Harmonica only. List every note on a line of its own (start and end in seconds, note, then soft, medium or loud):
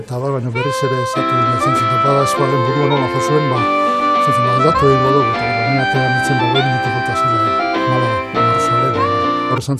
0.55 1.17 C5 medium
1.15 1.60 E5 medium
1.61 2.23 E5 medium
2.21 2.37 D5 medium
2.36 2.89 C5 medium
2.90 2.98 A#4 medium
2.96 3.57 C5 medium
3.56 4.01 D5 medium
4.01 4.57 D5 medium
4.59 4.74 E5 medium
4.75 5.37 D5 medium
5.35 5.81 F5 medium
5.80 5.94 G5 medium
5.95 6.42 G5 medium
6.41 6.54 A5 medium
6.55 7.16 G5 medium
7.14 7.61 E5 medium
7.60 7.77 F5 medium
7.75 8.19 C5 medium
8.36 8.91 E5 medium
8.97 9.51 D5 medium